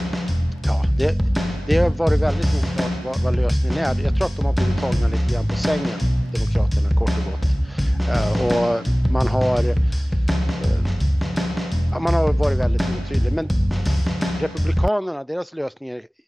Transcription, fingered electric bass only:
0, 0, Header, 1, 2, 480
1, 0, Start_track
1, 0, Tempo, 714286
1, 1393, Time_signature, 4, 2, 24, 8
1, 9999, End_track
2, 0, Start_track
2, 0, Title_t, "Fingered electric bass"
2, 0, Program_c, 0, 33
2, 193, Note_on_c, 0, 28, 86
2, 311, Note_off_c, 0, 28, 0
2, 436, Note_on_c, 0, 37, 88
2, 552, Note_off_c, 0, 37, 0
2, 676, Note_on_c, 0, 30, 74
2, 1134, Note_off_c, 0, 30, 0
2, 1152, Note_on_c, 0, 30, 82
2, 1270, Note_off_c, 0, 30, 0
2, 1394, Note_on_c, 0, 30, 87
2, 1608, Note_off_c, 0, 30, 0
2, 1633, Note_on_c, 0, 37, 99
2, 1751, Note_off_c, 0, 37, 0
2, 2120, Note_on_c, 0, 28, 82
2, 2234, Note_off_c, 0, 28, 0
2, 2358, Note_on_c, 0, 37, 90
2, 2473, Note_off_c, 0, 37, 0
2, 2596, Note_on_c, 0, 30, 77
2, 3054, Note_off_c, 0, 30, 0
2, 3077, Note_on_c, 0, 30, 79
2, 3193, Note_off_c, 0, 30, 0
2, 3314, Note_on_c, 0, 37, 85
2, 3528, Note_off_c, 0, 37, 0
2, 3552, Note_on_c, 0, 32, 98
2, 3670, Note_off_c, 0, 32, 0
2, 4041, Note_on_c, 0, 35, 86
2, 4155, Note_off_c, 0, 35, 0
2, 4278, Note_on_c, 0, 32, 88
2, 4393, Note_off_c, 0, 32, 0
2, 4517, Note_on_c, 0, 37, 74
2, 4975, Note_off_c, 0, 37, 0
2, 4991, Note_on_c, 0, 37, 81
2, 5110, Note_off_c, 0, 37, 0
2, 5234, Note_on_c, 0, 37, 83
2, 5448, Note_off_c, 0, 37, 0
2, 5471, Note_on_c, 0, 32, 98
2, 5590, Note_off_c, 0, 32, 0
2, 5957, Note_on_c, 0, 35, 78
2, 6073, Note_off_c, 0, 35, 0
2, 6194, Note_on_c, 0, 32, 88
2, 6311, Note_off_c, 0, 32, 0
2, 6432, Note_on_c, 0, 37, 71
2, 6892, Note_off_c, 0, 37, 0
2, 6914, Note_on_c, 0, 37, 79
2, 7031, Note_off_c, 0, 37, 0
2, 7155, Note_on_c, 0, 30, 84
2, 7369, Note_off_c, 0, 30, 0
2, 7399, Note_on_c, 0, 37, 95
2, 7514, Note_off_c, 0, 37, 0
2, 7876, Note_on_c, 0, 28, 81
2, 7992, Note_off_c, 0, 28, 0
2, 8118, Note_on_c, 0, 37, 91
2, 8233, Note_off_c, 0, 37, 0
2, 8360, Note_on_c, 0, 30, 77
2, 8816, Note_off_c, 0, 30, 0
2, 8837, Note_on_c, 0, 30, 84
2, 8953, Note_off_c, 0, 30, 0
2, 9074, Note_on_c, 0, 30, 87
2, 9288, Note_off_c, 0, 30, 0
2, 9312, Note_on_c, 0, 37, 97
2, 9430, Note_off_c, 0, 37, 0
2, 9796, Note_on_c, 0, 28, 85
2, 9912, Note_off_c, 0, 28, 0
2, 9999, End_track
0, 0, End_of_file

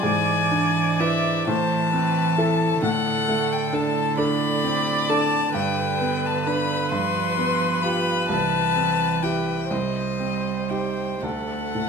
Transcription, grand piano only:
0, 0, Header, 1, 2, 480
1, 0, Start_track
1, 0, Key_signature, 1, "major"
1, 0, Tempo, 955414
1, 13, Time_signature, 6, 3, 24, 8
1, 973, Tempo, 898204
1, 2413, Tempo, 916031
1, 4333, Tempo, 956938
1, 5293, Tempo, 1025641
1, 6078, End_track
2, 0, Start_track
2, 0, Title_t, "Grand piano"
2, 0, Program_c, 0, 0
2, 0, Control_c, 0, 64, 127
2, 15, Note_on_c, 0, 44, 56
2, 23, Control_c, 0, 64, 0
2, 95, Control_c, 0, 64, 127
2, 258, Note_on_c, 0, 62, 39
2, 502, Note_on_c, 0, 64, 45
2, 504, Note_on_c, 0, 71, 47
2, 649, Note_off_c, 0, 62, 0
2, 723, Note_off_c, 0, 64, 0
2, 724, Note_off_c, 0, 44, 0
2, 724, Note_off_c, 0, 71, 0
2, 740, Note_on_c, 0, 45, 59
2, 753, Control_c, 0, 64, 0
2, 844, Control_c, 0, 64, 127
2, 971, Note_on_c, 0, 60, 45
2, 1208, Note_on_c, 0, 64, 42
2, 1211, Note_on_c, 0, 69, 53
2, 1354, Note_off_c, 0, 60, 0
2, 1427, Note_off_c, 0, 64, 0
2, 1428, Note_off_c, 0, 45, 0
2, 1429, Note_off_c, 0, 69, 0
2, 1447, Note_on_c, 0, 45, 60
2, 1461, Control_c, 0, 64, 0
2, 1548, Control_c, 0, 64, 127
2, 1693, Note_on_c, 0, 57, 49
2, 1930, Note_on_c, 0, 62, 46
2, 1934, Note_on_c, 0, 69, 47
2, 2075, Note_off_c, 0, 57, 0
2, 2148, Note_off_c, 0, 62, 0
2, 2150, Note_off_c, 0, 69, 0
2, 2171, Note_on_c, 0, 62, 45
2, 2175, Note_on_c, 0, 69, 50
2, 2391, Note_off_c, 0, 62, 0
2, 2393, Note_off_c, 0, 69, 0
2, 2415, Note_on_c, 0, 60, 46
2, 2655, Note_on_c, 0, 62, 45
2, 2656, Note_on_c, 0, 69, 52
2, 2797, Note_off_c, 0, 60, 0
2, 2868, Note_off_c, 0, 45, 0
2, 2872, Note_off_c, 0, 62, 0
2, 2872, Note_off_c, 0, 69, 0
2, 2892, Note_on_c, 0, 43, 63
2, 2902, Control_c, 0, 64, 0
2, 2982, Control_c, 0, 64, 127
2, 3133, Note_on_c, 0, 59, 49
2, 3374, Note_on_c, 0, 62, 41
2, 3374, Note_on_c, 0, 71, 45
2, 3516, Note_off_c, 0, 59, 0
2, 3591, Note_off_c, 0, 43, 0
2, 3591, Note_off_c, 0, 62, 0
2, 3591, Note_off_c, 0, 71, 0
2, 3611, Note_on_c, 0, 43, 54
2, 3619, Control_c, 0, 64, 0
2, 3711, Control_c, 0, 64, 127
2, 3852, Note_on_c, 0, 59, 44
2, 4092, Note_on_c, 0, 65, 41
2, 4093, Note_on_c, 0, 67, 41
2, 4236, Note_off_c, 0, 59, 0
2, 4310, Note_off_c, 0, 43, 0
2, 4311, Note_off_c, 0, 65, 0
2, 4312, Note_off_c, 0, 67, 0
2, 4329, Note_on_c, 0, 36, 54
2, 4341, Control_c, 0, 64, 0
2, 4413, Control_c, 0, 64, 127
2, 4565, Note_on_c, 0, 60, 36
2, 4802, Note_on_c, 0, 64, 35
2, 4804, Note_on_c, 0, 67, 39
2, 4947, Note_off_c, 0, 60, 0
2, 5023, Note_off_c, 0, 36, 0
2, 5024, Note_off_c, 0, 64, 0
2, 5025, Note_off_c, 0, 67, 0
2, 5040, Note_on_c, 0, 36, 49
2, 5053, Control_c, 0, 64, 0
2, 5138, Control_c, 0, 64, 127
2, 5287, Note_on_c, 0, 60, 36
2, 5525, Note_on_c, 0, 63, 31
2, 5526, Note_on_c, 0, 67, 35
2, 5669, Note_off_c, 0, 60, 0
2, 5748, Note_off_c, 0, 36, 0
2, 5749, Note_off_c, 0, 63, 0
2, 5750, Note_off_c, 0, 67, 0
2, 5768, Note_on_c, 0, 38, 38
2, 5780, Control_c, 0, 64, 0
2, 5872, Control_c, 0, 64, 127
2, 6013, Note_on_c, 0, 45, 29
2, 6078, Note_off_c, 0, 38, 0
2, 6078, Note_off_c, 0, 45, 0
2, 6078, End_track
0, 0, End_of_file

